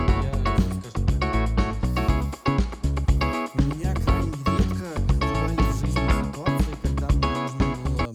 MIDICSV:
0, 0, Header, 1, 5, 480
1, 0, Start_track
1, 0, Key_signature, 4, "minor"
1, 0, Tempo, 501253
1, 77, Time_signature, 4, 2, 24, 8
1, 7712, End_track
2, 0, Start_track
2, 0, Title_t, "Clean electric guitar"
2, 0, Program_c, 0, 27
2, 74, Note_on_c, 0, 57, 81
2, 83, Note_on_c, 0, 64, 86
2, 86, Note_on_c, 0, 66, 78
2, 93, Note_on_c, 0, 73, 79
2, 187, Note_off_c, 0, 73, 0
2, 196, Note_off_c, 0, 66, 0
2, 200, Note_off_c, 0, 64, 0
2, 211, Note_off_c, 0, 57, 0
2, 437, Note_on_c, 0, 73, 70
2, 442, Note_on_c, 0, 66, 58
2, 447, Note_on_c, 0, 64, 60
2, 454, Note_on_c, 0, 57, 53
2, 535, Note_off_c, 0, 73, 0
2, 536, Note_off_c, 0, 57, 0
2, 538, Note_off_c, 0, 66, 0
2, 540, Note_off_c, 0, 64, 0
2, 1165, Note_on_c, 0, 73, 89
2, 1170, Note_on_c, 0, 66, 83
2, 1174, Note_on_c, 0, 64, 65
2, 1181, Note_on_c, 0, 57, 72
2, 1256, Note_off_c, 0, 57, 0
2, 1262, Note_off_c, 0, 64, 0
2, 1267, Note_off_c, 0, 66, 0
2, 1267, Note_on_c, 0, 57, 62
2, 1268, Note_off_c, 0, 73, 0
2, 1274, Note_on_c, 0, 64, 70
2, 1278, Note_on_c, 0, 66, 69
2, 1280, Note_on_c, 0, 73, 67
2, 1378, Note_off_c, 0, 57, 0
2, 1382, Note_off_c, 0, 64, 0
2, 1384, Note_off_c, 0, 66, 0
2, 1385, Note_off_c, 0, 73, 0
2, 1508, Note_on_c, 0, 57, 85
2, 1515, Note_on_c, 0, 64, 83
2, 1517, Note_on_c, 0, 66, 86
2, 1520, Note_on_c, 0, 73, 95
2, 1628, Note_off_c, 0, 73, 0
2, 1632, Note_off_c, 0, 66, 0
2, 1637, Note_off_c, 0, 64, 0
2, 1647, Note_off_c, 0, 57, 0
2, 1883, Note_on_c, 0, 73, 67
2, 1887, Note_on_c, 0, 66, 56
2, 1893, Note_on_c, 0, 64, 59
2, 1899, Note_on_c, 0, 57, 52
2, 1977, Note_off_c, 0, 73, 0
2, 1980, Note_off_c, 0, 66, 0
2, 1983, Note_off_c, 0, 64, 0
2, 1985, Note_off_c, 0, 57, 0
2, 1994, Note_on_c, 0, 59, 66
2, 1999, Note_on_c, 0, 64, 80
2, 2005, Note_on_c, 0, 68, 75
2, 2008, Note_on_c, 0, 73, 76
2, 2106, Note_off_c, 0, 73, 0
2, 2112, Note_off_c, 0, 68, 0
2, 2113, Note_off_c, 0, 64, 0
2, 2130, Note_off_c, 0, 59, 0
2, 2354, Note_on_c, 0, 73, 63
2, 2357, Note_on_c, 0, 68, 63
2, 2364, Note_on_c, 0, 64, 52
2, 2366, Note_on_c, 0, 59, 54
2, 2453, Note_off_c, 0, 73, 0
2, 2454, Note_off_c, 0, 68, 0
2, 2458, Note_off_c, 0, 64, 0
2, 2459, Note_off_c, 0, 59, 0
2, 3077, Note_on_c, 0, 73, 86
2, 3080, Note_on_c, 0, 68, 75
2, 3085, Note_on_c, 0, 64, 72
2, 3087, Note_on_c, 0, 59, 75
2, 3176, Note_off_c, 0, 59, 0
2, 3178, Note_off_c, 0, 64, 0
2, 3187, Note_off_c, 0, 68, 0
2, 3187, Note_on_c, 0, 59, 64
2, 3189, Note_on_c, 0, 64, 69
2, 3191, Note_off_c, 0, 73, 0
2, 3198, Note_on_c, 0, 68, 69
2, 3203, Note_on_c, 0, 73, 75
2, 3298, Note_off_c, 0, 59, 0
2, 3299, Note_off_c, 0, 64, 0
2, 3303, Note_off_c, 0, 68, 0
2, 3306, Note_off_c, 0, 73, 0
2, 3901, Note_on_c, 0, 61, 76
2, 3908, Note_on_c, 0, 64, 71
2, 3913, Note_on_c, 0, 69, 74
2, 3918, Note_on_c, 0, 73, 75
2, 4017, Note_off_c, 0, 73, 0
2, 4024, Note_off_c, 0, 64, 0
2, 4025, Note_off_c, 0, 69, 0
2, 4044, Note_off_c, 0, 61, 0
2, 4272, Note_on_c, 0, 73, 61
2, 4279, Note_on_c, 0, 69, 55
2, 4282, Note_on_c, 0, 64, 60
2, 4289, Note_on_c, 0, 61, 51
2, 4371, Note_off_c, 0, 73, 0
2, 4375, Note_off_c, 0, 61, 0
2, 4375, Note_off_c, 0, 69, 0
2, 4377, Note_off_c, 0, 64, 0
2, 4994, Note_on_c, 0, 73, 82
2, 5002, Note_on_c, 0, 69, 83
2, 5008, Note_on_c, 0, 64, 67
2, 5010, Note_on_c, 0, 61, 62
2, 5101, Note_off_c, 0, 61, 0
2, 5103, Note_off_c, 0, 64, 0
2, 5111, Note_off_c, 0, 73, 0
2, 5112, Note_off_c, 0, 69, 0
2, 5112, Note_on_c, 0, 61, 65
2, 5114, Note_on_c, 0, 64, 61
2, 5123, Note_on_c, 0, 69, 73
2, 5123, Note_on_c, 0, 73, 73
2, 5221, Note_off_c, 0, 61, 0
2, 5222, Note_off_c, 0, 64, 0
2, 5226, Note_off_c, 0, 69, 0
2, 5226, Note_off_c, 0, 73, 0
2, 5342, Note_on_c, 0, 61, 70
2, 5348, Note_on_c, 0, 64, 77
2, 5351, Note_on_c, 0, 69, 81
2, 5360, Note_on_c, 0, 73, 92
2, 5463, Note_off_c, 0, 73, 0
2, 5471, Note_off_c, 0, 69, 0
2, 5477, Note_off_c, 0, 64, 0
2, 5484, Note_off_c, 0, 61, 0
2, 5709, Note_on_c, 0, 73, 68
2, 5714, Note_on_c, 0, 69, 57
2, 5719, Note_on_c, 0, 64, 63
2, 5723, Note_on_c, 0, 61, 56
2, 5811, Note_off_c, 0, 73, 0
2, 5813, Note_off_c, 0, 69, 0
2, 5815, Note_off_c, 0, 64, 0
2, 5816, Note_off_c, 0, 61, 0
2, 5820, Note_on_c, 0, 59, 84
2, 5825, Note_on_c, 0, 64, 81
2, 5827, Note_on_c, 0, 68, 86
2, 5831, Note_on_c, 0, 73, 87
2, 5937, Note_off_c, 0, 73, 0
2, 5940, Note_off_c, 0, 68, 0
2, 5945, Note_off_c, 0, 64, 0
2, 5964, Note_off_c, 0, 59, 0
2, 6189, Note_on_c, 0, 73, 65
2, 6197, Note_on_c, 0, 68, 58
2, 6198, Note_on_c, 0, 64, 54
2, 6203, Note_on_c, 0, 59, 46
2, 6291, Note_off_c, 0, 73, 0
2, 6295, Note_off_c, 0, 68, 0
2, 6296, Note_off_c, 0, 64, 0
2, 6298, Note_off_c, 0, 59, 0
2, 6921, Note_on_c, 0, 73, 86
2, 6924, Note_on_c, 0, 68, 73
2, 6931, Note_on_c, 0, 64, 65
2, 6932, Note_on_c, 0, 59, 62
2, 7021, Note_off_c, 0, 59, 0
2, 7029, Note_off_c, 0, 64, 0
2, 7030, Note_off_c, 0, 68, 0
2, 7033, Note_on_c, 0, 59, 57
2, 7039, Note_off_c, 0, 73, 0
2, 7041, Note_on_c, 0, 64, 57
2, 7042, Note_on_c, 0, 68, 63
2, 7051, Note_on_c, 0, 73, 71
2, 7142, Note_off_c, 0, 59, 0
2, 7146, Note_off_c, 0, 64, 0
2, 7147, Note_off_c, 0, 68, 0
2, 7151, Note_off_c, 0, 73, 0
2, 7282, Note_on_c, 0, 59, 77
2, 7289, Note_on_c, 0, 64, 73
2, 7294, Note_on_c, 0, 68, 88
2, 7298, Note_on_c, 0, 73, 84
2, 7400, Note_off_c, 0, 73, 0
2, 7410, Note_off_c, 0, 68, 0
2, 7416, Note_off_c, 0, 59, 0
2, 7417, Note_off_c, 0, 64, 0
2, 7652, Note_on_c, 0, 73, 65
2, 7657, Note_on_c, 0, 68, 61
2, 7663, Note_on_c, 0, 64, 63
2, 7665, Note_on_c, 0, 59, 57
2, 7712, Note_off_c, 0, 59, 0
2, 7712, Note_off_c, 0, 64, 0
2, 7712, Note_off_c, 0, 68, 0
2, 7712, Note_off_c, 0, 73, 0
2, 7712, End_track
3, 0, Start_track
3, 0, Title_t, "Fingered electric bass"
3, 0, Program_c, 1, 33
3, 78, Note_on_c, 1, 30, 89
3, 259, Note_off_c, 1, 30, 0
3, 312, Note_on_c, 1, 30, 93
3, 495, Note_off_c, 1, 30, 0
3, 559, Note_on_c, 1, 42, 96
3, 739, Note_off_c, 1, 42, 0
3, 926, Note_on_c, 1, 30, 79
3, 1010, Note_off_c, 1, 30, 0
3, 1038, Note_on_c, 1, 37, 88
3, 1218, Note_off_c, 1, 37, 0
3, 1280, Note_on_c, 1, 33, 96
3, 1520, Note_off_c, 1, 33, 0
3, 1520, Note_on_c, 1, 32, 89
3, 1699, Note_off_c, 1, 32, 0
3, 1752, Note_on_c, 1, 35, 93
3, 1934, Note_off_c, 1, 35, 0
3, 1999, Note_on_c, 1, 37, 92
3, 2179, Note_off_c, 1, 37, 0
3, 2371, Note_on_c, 1, 49, 93
3, 2452, Note_off_c, 1, 49, 0
3, 2718, Note_on_c, 1, 37, 88
3, 2898, Note_off_c, 1, 37, 0
3, 2957, Note_on_c, 1, 37, 85
3, 3137, Note_off_c, 1, 37, 0
3, 3434, Note_on_c, 1, 49, 102
3, 3530, Note_off_c, 1, 49, 0
3, 3673, Note_on_c, 1, 37, 86
3, 3769, Note_off_c, 1, 37, 0
3, 3799, Note_on_c, 1, 28, 81
3, 3884, Note_off_c, 1, 28, 0
3, 3916, Note_on_c, 1, 30, 100
3, 4096, Note_off_c, 1, 30, 0
3, 4281, Note_on_c, 1, 42, 96
3, 4366, Note_off_c, 1, 42, 0
3, 4396, Note_on_c, 1, 42, 88
3, 4576, Note_off_c, 1, 42, 0
3, 4760, Note_on_c, 1, 30, 78
3, 4845, Note_off_c, 1, 30, 0
3, 4878, Note_on_c, 1, 37, 94
3, 5058, Note_off_c, 1, 37, 0
3, 5109, Note_on_c, 1, 33, 82
3, 5292, Note_off_c, 1, 33, 0
3, 5359, Note_on_c, 1, 32, 94
3, 5539, Note_off_c, 1, 32, 0
3, 5583, Note_on_c, 1, 35, 89
3, 5843, Note_off_c, 1, 35, 0
3, 5843, Note_on_c, 1, 37, 90
3, 6022, Note_off_c, 1, 37, 0
3, 6198, Note_on_c, 1, 49, 92
3, 6285, Note_off_c, 1, 49, 0
3, 6553, Note_on_c, 1, 37, 96
3, 6736, Note_off_c, 1, 37, 0
3, 6798, Note_on_c, 1, 37, 85
3, 6979, Note_off_c, 1, 37, 0
3, 7281, Note_on_c, 1, 49, 102
3, 7376, Note_off_c, 1, 49, 0
3, 7516, Note_on_c, 1, 37, 88
3, 7613, Note_off_c, 1, 37, 0
3, 7645, Note_on_c, 1, 28, 88
3, 7712, Note_off_c, 1, 28, 0
3, 7712, End_track
4, 0, Start_track
4, 0, Title_t, "Muted clean electric guitar strokes"
4, 199, Note_on_c, 9, 29, 43
4, 295, Note_off_c, 9, 29, 0
4, 315, Note_on_c, 9, 29, 37
4, 411, Note_off_c, 9, 29, 0
4, 548, Note_on_c, 9, 29, 44
4, 644, Note_off_c, 9, 29, 0
4, 679, Note_on_c, 9, 29, 42
4, 774, Note_off_c, 9, 29, 0
4, 911, Note_on_c, 9, 29, 42
4, 1007, Note_off_c, 9, 29, 0
4, 1034, Note_on_c, 9, 29, 29
4, 1130, Note_off_c, 9, 29, 0
4, 1398, Note_on_c, 9, 29, 44
4, 1494, Note_off_c, 9, 29, 0
4, 1639, Note_on_c, 9, 29, 49
4, 1735, Note_off_c, 9, 29, 0
4, 1752, Note_on_c, 9, 29, 45
4, 1848, Note_off_c, 9, 29, 0
4, 2118, Note_on_c, 9, 29, 45
4, 2214, Note_off_c, 9, 29, 0
4, 2229, Note_on_c, 9, 29, 40
4, 2324, Note_off_c, 9, 29, 0
4, 2608, Note_on_c, 9, 29, 40
4, 2704, Note_off_c, 9, 29, 0
4, 2847, Note_on_c, 9, 29, 46
4, 2943, Note_off_c, 9, 29, 0
4, 2952, Note_on_c, 9, 29, 32
4, 3048, Note_off_c, 9, 29, 0
4, 3323, Note_on_c, 9, 29, 45
4, 3419, Note_off_c, 9, 29, 0
4, 3430, Note_on_c, 9, 29, 34
4, 3526, Note_off_c, 9, 29, 0
4, 3553, Note_on_c, 9, 29, 49
4, 3648, Note_off_c, 9, 29, 0
4, 3790, Note_on_c, 9, 29, 52
4, 3886, Note_off_c, 9, 29, 0
4, 4029, Note_on_c, 9, 29, 37
4, 4124, Note_off_c, 9, 29, 0
4, 4143, Note_on_c, 9, 29, 36
4, 4239, Note_off_c, 9, 29, 0
4, 4510, Note_on_c, 9, 29, 42
4, 4606, Note_off_c, 9, 29, 0
4, 4751, Note_on_c, 9, 29, 41
4, 4847, Note_off_c, 9, 29, 0
4, 4878, Note_on_c, 9, 29, 37
4, 4974, Note_off_c, 9, 29, 0
4, 5241, Note_on_c, 9, 29, 38
4, 5337, Note_off_c, 9, 29, 0
4, 5475, Note_on_c, 9, 29, 47
4, 5570, Note_off_c, 9, 29, 0
4, 5590, Note_on_c, 9, 29, 37
4, 5685, Note_off_c, 9, 29, 0
4, 5949, Note_on_c, 9, 29, 47
4, 6044, Note_off_c, 9, 29, 0
4, 6066, Note_on_c, 9, 29, 41
4, 6161, Note_off_c, 9, 29, 0
4, 6315, Note_on_c, 9, 29, 47
4, 6411, Note_off_c, 9, 29, 0
4, 6442, Note_on_c, 9, 29, 46
4, 6537, Note_off_c, 9, 29, 0
4, 6681, Note_on_c, 9, 29, 40
4, 6776, Note_off_c, 9, 29, 0
4, 6791, Note_on_c, 9, 29, 37
4, 6887, Note_off_c, 9, 29, 0
4, 7170, Note_on_c, 9, 29, 51
4, 7266, Note_off_c, 9, 29, 0
4, 7412, Note_on_c, 9, 29, 44
4, 7508, Note_off_c, 9, 29, 0
4, 7523, Note_on_c, 9, 29, 54
4, 7619, Note_off_c, 9, 29, 0
4, 7712, End_track
5, 0, Start_track
5, 0, Title_t, "Drums"
5, 77, Note_on_c, 9, 36, 106
5, 80, Note_on_c, 9, 42, 71
5, 172, Note_off_c, 9, 36, 0
5, 176, Note_off_c, 9, 42, 0
5, 208, Note_on_c, 9, 42, 44
5, 304, Note_off_c, 9, 42, 0
5, 319, Note_on_c, 9, 42, 57
5, 415, Note_off_c, 9, 42, 0
5, 447, Note_on_c, 9, 42, 42
5, 542, Note_off_c, 9, 42, 0
5, 555, Note_on_c, 9, 36, 115
5, 560, Note_on_c, 9, 38, 116
5, 651, Note_off_c, 9, 36, 0
5, 656, Note_off_c, 9, 38, 0
5, 691, Note_on_c, 9, 42, 46
5, 787, Note_off_c, 9, 42, 0
5, 800, Note_on_c, 9, 42, 69
5, 896, Note_off_c, 9, 42, 0
5, 923, Note_on_c, 9, 42, 48
5, 1018, Note_off_c, 9, 42, 0
5, 1037, Note_on_c, 9, 36, 110
5, 1047, Note_on_c, 9, 42, 87
5, 1133, Note_off_c, 9, 36, 0
5, 1143, Note_off_c, 9, 42, 0
5, 1168, Note_on_c, 9, 42, 47
5, 1264, Note_off_c, 9, 42, 0
5, 1274, Note_on_c, 9, 42, 70
5, 1370, Note_off_c, 9, 42, 0
5, 1400, Note_on_c, 9, 42, 57
5, 1496, Note_off_c, 9, 42, 0
5, 1517, Note_on_c, 9, 36, 102
5, 1519, Note_on_c, 9, 38, 114
5, 1613, Note_off_c, 9, 36, 0
5, 1615, Note_off_c, 9, 38, 0
5, 1656, Note_on_c, 9, 42, 47
5, 1752, Note_off_c, 9, 42, 0
5, 1766, Note_on_c, 9, 42, 61
5, 1862, Note_off_c, 9, 42, 0
5, 1874, Note_on_c, 9, 42, 42
5, 1970, Note_off_c, 9, 42, 0
5, 1996, Note_on_c, 9, 36, 99
5, 2001, Note_on_c, 9, 42, 72
5, 2092, Note_off_c, 9, 36, 0
5, 2097, Note_off_c, 9, 42, 0
5, 2123, Note_on_c, 9, 42, 50
5, 2218, Note_off_c, 9, 42, 0
5, 2226, Note_on_c, 9, 42, 57
5, 2321, Note_off_c, 9, 42, 0
5, 2366, Note_on_c, 9, 42, 38
5, 2462, Note_off_c, 9, 42, 0
5, 2475, Note_on_c, 9, 36, 107
5, 2477, Note_on_c, 9, 38, 119
5, 2570, Note_off_c, 9, 36, 0
5, 2573, Note_off_c, 9, 38, 0
5, 2608, Note_on_c, 9, 42, 44
5, 2703, Note_off_c, 9, 42, 0
5, 2712, Note_on_c, 9, 38, 31
5, 2715, Note_on_c, 9, 42, 67
5, 2808, Note_off_c, 9, 38, 0
5, 2811, Note_off_c, 9, 42, 0
5, 2839, Note_on_c, 9, 42, 50
5, 2935, Note_off_c, 9, 42, 0
5, 2953, Note_on_c, 9, 36, 102
5, 2956, Note_on_c, 9, 42, 84
5, 3049, Note_off_c, 9, 36, 0
5, 3052, Note_off_c, 9, 42, 0
5, 3084, Note_on_c, 9, 42, 46
5, 3180, Note_off_c, 9, 42, 0
5, 3189, Note_on_c, 9, 42, 71
5, 3285, Note_off_c, 9, 42, 0
5, 3313, Note_on_c, 9, 42, 51
5, 3409, Note_off_c, 9, 42, 0
5, 3435, Note_on_c, 9, 36, 99
5, 3438, Note_on_c, 9, 38, 97
5, 3530, Note_off_c, 9, 36, 0
5, 3534, Note_off_c, 9, 38, 0
5, 3568, Note_on_c, 9, 42, 45
5, 3664, Note_off_c, 9, 42, 0
5, 3679, Note_on_c, 9, 42, 63
5, 3774, Note_off_c, 9, 42, 0
5, 3790, Note_on_c, 9, 42, 49
5, 3886, Note_off_c, 9, 42, 0
5, 3913, Note_on_c, 9, 36, 105
5, 3914, Note_on_c, 9, 42, 69
5, 4009, Note_off_c, 9, 36, 0
5, 4009, Note_off_c, 9, 42, 0
5, 4037, Note_on_c, 9, 42, 49
5, 4133, Note_off_c, 9, 42, 0
5, 4144, Note_on_c, 9, 42, 61
5, 4239, Note_off_c, 9, 42, 0
5, 4283, Note_on_c, 9, 42, 38
5, 4379, Note_off_c, 9, 42, 0
5, 4394, Note_on_c, 9, 36, 104
5, 4402, Note_on_c, 9, 38, 124
5, 4490, Note_off_c, 9, 36, 0
5, 4497, Note_off_c, 9, 38, 0
5, 4533, Note_on_c, 9, 42, 46
5, 4629, Note_off_c, 9, 42, 0
5, 4640, Note_on_c, 9, 46, 69
5, 4735, Note_off_c, 9, 46, 0
5, 4761, Note_on_c, 9, 42, 51
5, 4856, Note_off_c, 9, 42, 0
5, 4876, Note_on_c, 9, 36, 99
5, 4884, Note_on_c, 9, 42, 80
5, 4972, Note_off_c, 9, 36, 0
5, 4980, Note_off_c, 9, 42, 0
5, 5007, Note_on_c, 9, 42, 46
5, 5103, Note_off_c, 9, 42, 0
5, 5119, Note_on_c, 9, 42, 64
5, 5215, Note_off_c, 9, 42, 0
5, 5247, Note_on_c, 9, 42, 51
5, 5343, Note_off_c, 9, 42, 0
5, 5359, Note_on_c, 9, 36, 102
5, 5369, Note_on_c, 9, 38, 99
5, 5455, Note_off_c, 9, 36, 0
5, 5465, Note_off_c, 9, 38, 0
5, 5506, Note_on_c, 9, 42, 43
5, 5602, Note_off_c, 9, 42, 0
5, 5607, Note_on_c, 9, 46, 74
5, 5703, Note_off_c, 9, 46, 0
5, 5723, Note_on_c, 9, 42, 44
5, 5819, Note_off_c, 9, 42, 0
5, 5840, Note_on_c, 9, 36, 106
5, 5843, Note_on_c, 9, 42, 70
5, 5936, Note_off_c, 9, 36, 0
5, 5939, Note_off_c, 9, 42, 0
5, 5970, Note_on_c, 9, 42, 51
5, 6066, Note_off_c, 9, 42, 0
5, 6071, Note_on_c, 9, 42, 62
5, 6167, Note_off_c, 9, 42, 0
5, 6210, Note_on_c, 9, 42, 42
5, 6305, Note_off_c, 9, 42, 0
5, 6315, Note_on_c, 9, 36, 102
5, 6319, Note_on_c, 9, 38, 116
5, 6411, Note_off_c, 9, 36, 0
5, 6415, Note_off_c, 9, 38, 0
5, 6450, Note_on_c, 9, 42, 44
5, 6546, Note_off_c, 9, 42, 0
5, 6560, Note_on_c, 9, 38, 33
5, 6563, Note_on_c, 9, 42, 68
5, 6656, Note_off_c, 9, 38, 0
5, 6659, Note_off_c, 9, 42, 0
5, 6680, Note_on_c, 9, 42, 50
5, 6776, Note_off_c, 9, 42, 0
5, 6796, Note_on_c, 9, 36, 103
5, 6800, Note_on_c, 9, 42, 82
5, 6892, Note_off_c, 9, 36, 0
5, 6895, Note_off_c, 9, 42, 0
5, 6929, Note_on_c, 9, 42, 47
5, 7024, Note_off_c, 9, 42, 0
5, 7036, Note_on_c, 9, 42, 64
5, 7132, Note_off_c, 9, 42, 0
5, 7156, Note_on_c, 9, 42, 51
5, 7252, Note_off_c, 9, 42, 0
5, 7277, Note_on_c, 9, 36, 98
5, 7280, Note_on_c, 9, 38, 108
5, 7373, Note_off_c, 9, 36, 0
5, 7376, Note_off_c, 9, 38, 0
5, 7415, Note_on_c, 9, 42, 49
5, 7511, Note_off_c, 9, 42, 0
5, 7521, Note_on_c, 9, 42, 71
5, 7617, Note_off_c, 9, 42, 0
5, 7628, Note_on_c, 9, 42, 46
5, 7712, Note_off_c, 9, 42, 0
5, 7712, End_track
0, 0, End_of_file